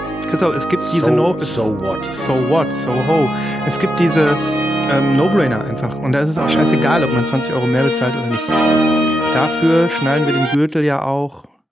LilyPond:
<<
  \new Staff \with { instrumentName = "Trumpet section" } { \time 3/4 \key des \lydian \tempo 4 = 85 ees''2 r8 ees''16 f''16 | des''4 aes'4 aes'8. des''16 | ees''2 r4 | ees''4 bes'4 bes'8. ees''16 |
ees''4 bes'4 bes'8 f''16 g''16 | }
  \new Staff \with { instrumentName = "French horn section" } { \time 3/4 \key des \lydian ees'2 r8 ees'16 f'16 | des'4 aes4 aes8. des'16 | ees'2 r4 | ees'4 bes4 bes8. ees'16 |
ees'4 bes4 bes8 f'16 g'16 | }
  \new Staff \with { instrumentName = "Trombone section" } { \clef bass \time 3/4 \key des \lydian << { c'2 bes4 | aes4 aes4 aes4 | aes2. | g8 r2 r8 |
g8 r2 r8 | } \\ { ees2. | f4 f4 f4 | f2. | f8 r2 r8 |
f8 r2 r8 | } >> }
  \new Staff \with { instrumentName = "Tuba" } { \clef bass \time 3/4 \key des \lydian aes,,2 c,4 | des,2.~ | des,2. | ees,4 r2 |
ees,4 r2 | }
>>